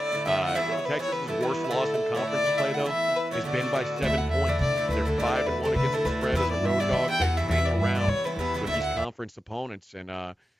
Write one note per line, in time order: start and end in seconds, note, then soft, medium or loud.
0.00 0.11 A2 medium
0.00 0.12 D3 medium
0.00 0.13 A3 medium
0.00 0.14 E4 medium
0.00 0.26 D5 loud
0.12 0.24 A2 medium
0.12 0.25 D3 medium
0.12 0.26 A3 medium
0.12 0.26 E4 medium
0.25 0.48 A2 soft
0.25 0.48 D3 medium
0.25 0.48 A3 medium
0.25 0.47 E4 medium
0.25 0.41 E5 medium
0.44 0.57 F#5 medium
0.48 0.56 D3 soft
0.48 0.55 A3 soft
0.48 0.55 E4 soft
0.55 0.77 G2 medium
0.55 0.78 E3 medium
0.55 0.77 B3 medium
0.55 0.76 E4 medium
0.55 0.73 E5 medium
0.72 0.87 C#5 medium
0.77 0.98 E3 soft
0.77 0.99 B3 soft
0.77 0.99 E4 soft
0.85 1.00 B4 medium
0.99 1.26 G2 medium
0.99 1.28 E3 medium
0.99 1.28 B3 medium
0.99 1.29 E4 medium
0.99 1.14 C#5 medium
1.13 1.29 B4 medium
1.28 1.40 G2 medium
1.28 1.41 E3 medium
1.28 1.42 B3 medium
1.28 1.42 E4 medium
1.28 1.44 A4 medium
1.41 1.64 G2 medium
1.41 1.64 E3 medium
1.41 1.64 B3 medium
1.41 1.63 E4 medium
1.41 1.65 B4 medium
1.64 1.70 E3 soft
1.64 1.70 B3 soft
1.64 1.70 E4 soft
1.64 1.73 B4 medium
1.70 1.93 A2 medium
1.70 1.93 D3 medium
1.70 1.93 A3 medium
1.70 1.93 E4 medium
1.70 2.17 A4 medium
1.94 2.14 D3 soft
1.94 2.15 A3 soft
1.94 2.16 E4 medium
2.15 2.43 A2 medium
2.15 2.44 D3 medium
2.15 2.46 A3 medium
2.15 2.45 E4 medium
2.15 2.29 C#5 medium
2.29 2.59 D5 loud
2.44 2.57 A2 medium
2.44 2.58 D3 medium
2.44 2.58 A3 medium
2.44 2.59 E4 medium
2.57 2.80 A2 medium
2.57 2.80 D3 medium
2.57 2.79 A3 medium
2.57 2.78 E4 medium
2.57 2.76 E5 medium
2.74 2.87 F#5 medium
2.79 2.85 D3 soft
2.79 2.85 A3 soft
2.79 2.85 E4 medium
2.85 3.08 A2 medium
2.85 3.08 E3 medium
2.85 3.08 B3 medium
2.85 3.07 E4 medium
2.85 3.18 E5 medium
3.08 3.31 E3 soft
3.08 3.32 B3 soft
3.08 3.31 E4 medium
3.16 3.32 B4 medium
3.31 3.43 A2 medium
3.31 3.45 E3 medium
3.31 3.44 B3 medium
3.31 3.45 E4 medium
3.31 3.44 C#5 medium
3.44 3.59 A2 medium
3.44 3.61 D3 medium
3.44 3.61 B3 medium
3.44 3.61 F#4 medium
3.44 3.87 D5 medium
3.60 3.72 A2 medium
3.60 3.74 D3 medium
3.60 3.74 B3 medium
3.60 3.75 F#4 medium
3.73 3.96 A2 medium
3.73 3.97 D3 medium
3.73 3.97 B3 medium
3.73 3.95 F#4 medium
3.96 4.01 D3 soft
3.96 4.03 B3 soft
3.96 4.02 F#4 soft
4.02 4.31 D2 medium
4.02 4.10 A2 medium
4.02 4.10 D3 medium
4.02 4.09 A3 medium
4.02 4.09 E4 medium
4.02 4.19 E5 medium
4.10 4.46 D3 soft
4.10 4.47 A3 soft
4.10 4.49 E4 medium
4.18 4.30 F#5 medium
4.31 4.62 E2 medium
4.31 4.50 E5 medium
4.47 4.75 A2 medium
4.47 4.76 D3 medium
4.47 4.77 A3 medium
4.47 4.79 E4 medium
4.47 4.60 D5 medium
4.60 4.84 D3 medium
4.60 4.87 D5 medium
4.76 4.89 A2 medium
4.76 4.90 D3 medium
4.76 4.90 A3 medium
4.76 4.91 E4 medium
4.89 5.13 D2 medium
4.89 5.04 A2 medium
4.89 5.05 D3 medium
4.89 5.07 A3 medium
4.89 5.07 B4 medium
4.93 5.07 E4 medium
5.05 5.18 A2 medium
5.05 5.19 D3 medium
5.05 5.19 A3 medium
5.05 5.20 E4 medium
5.05 5.20 A4 medium
5.18 5.46 D2 medium
5.18 5.27 A2 medium
5.18 5.27 D3 medium
5.18 5.27 A3 medium
5.18 5.25 E4 medium
5.18 5.34 D5 medium
5.27 5.64 D3 soft
5.27 5.64 A3 medium
5.27 5.65 E4 medium
5.34 5.48 D5 medium
5.46 5.77 E2 loud
5.46 5.62 B4 medium
5.62 5.91 A2 soft
5.62 5.93 D3 medium
5.62 5.93 A3 medium
5.62 5.94 E4 medium
5.62 5.75 A4 medium
5.76 6.00 D3 medium
5.76 5.95 B4 medium
5.93 6.04 A2 medium
5.93 6.05 D3 medium
5.93 6.06 A3 medium
5.93 6.06 E4 medium
5.93 6.06 A4 medium
6.05 6.29 D2 medium
6.05 6.20 A2 medium
6.05 6.21 D3 medium
6.05 6.22 A3 medium
6.05 6.22 E4 medium
6.05 6.23 B4 medium
6.21 6.34 A2 medium
6.21 6.35 D3 medium
6.21 6.35 A3 medium
6.21 6.36 E4 medium
6.21 6.35 A4 medium
6.32 6.62 E2 medium
6.32 6.43 G2 medium
6.32 6.43 E3 medium
6.32 6.43 B3 medium
6.36 6.41 E4 medium
6.36 6.50 B4 medium
6.43 6.80 E3 soft
6.43 6.80 B3 soft
6.43 6.82 E4 medium
6.51 6.67 D5 medium
6.62 6.93 G2 loud
6.66 6.81 E5 medium
6.80 7.07 G2 medium
6.80 7.09 E3 medium
6.80 7.08 B3 medium
6.80 7.10 E4 medium
6.80 6.94 D5 medium
6.91 7.16 E3 medium
6.91 7.09 E5 loud
7.08 7.21 G2 medium
7.08 7.21 E3 medium
7.08 7.22 B3 medium
7.08 7.23 E4 medium
7.08 7.23 G5 loud
7.20 7.45 E2 medium
7.20 7.36 G2 medium
7.20 7.36 E3 medium
7.20 7.37 B3 medium
7.20 7.39 F#5 medium
7.24 7.38 E4 medium
7.37 7.50 G2 medium
7.37 7.50 E3 medium
7.37 7.50 B3 medium
7.37 7.51 E4 medium
7.37 7.50 E5 medium
7.49 7.79 E2 medium
7.49 7.59 G2 medium
7.49 7.59 E3 medium
7.49 7.57 B3 medium
7.49 7.56 E4 medium
7.49 7.67 E5 medium
7.58 7.95 E3 soft
7.58 7.95 B3 medium
7.58 7.97 E4 medium
7.65 7.79 D5 medium
7.79 8.09 G2 medium
7.79 7.94 E5 medium
7.95 8.23 G2 medium
7.95 8.25 E3 medium
7.95 8.25 B3 medium
7.95 8.26 E4 medium
7.95 8.10 D5 medium
8.08 8.32 E3 medium
8.08 8.26 C#5 loud
8.24 8.37 G2 medium
8.24 8.38 E3 medium
8.24 8.39 B3 medium
8.24 8.39 E4 medium
8.24 8.37 B4 medium
8.37 8.61 E2 medium
8.37 8.53 G2 medium
8.37 8.54 E3 medium
8.37 8.54 B3 medium
8.37 8.65 B4 medium
8.41 8.55 E4 medium
8.54 8.66 G2 medium
8.54 8.67 E3 medium
8.54 8.67 B3 medium
8.54 8.66 E4 medium
8.66 8.95 D2 medium
8.66 8.75 A2 medium
8.66 8.75 D3 medium
8.66 8.75 A3 medium
8.66 8.73 E4 medium
8.66 8.81 E5 medium
8.74 9.05 D3 soft
8.74 9.05 A3 medium
8.74 9.05 E4 medium
8.82 8.98 F#5 medium
8.95 9.05 E2 medium
8.95 9.05 E5 medium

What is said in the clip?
Uh, Texas's worst loss in conference play though has been by seven points. They're five and one against the spread as a road dog. They hang around with these conference opponents, and uh,